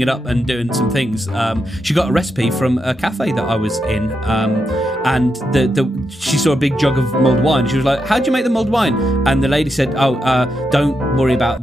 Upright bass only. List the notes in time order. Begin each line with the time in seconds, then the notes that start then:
0.01 D3
0.28 C3
0.44 B2
0.87 A2
1.13 F#2
1.28 G2
1.55 F#2
1.72 F2
1.98 G2
2.15 F#2
2.97 G2
3.40 E2
3.83 D2
4.25 G2
4.69 F2
5.12 A2
5.54 G2
5.97 F2
6.41 E2
6.84 C2
7.27 B1
7.71 A1
8.13 G1
8.57 F1
8.99 C2
9.42 A#1
9.85 A1
10.28 B1
10.70 C2
11.14 D2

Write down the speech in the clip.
it up and doing some things. Um, she got a recipe from a cafe that I was in, um, and the the she saw a big jug of mulled wine. She was like, "How do you make the mulled wine?" And the lady said, "Oh, uh, don't worry about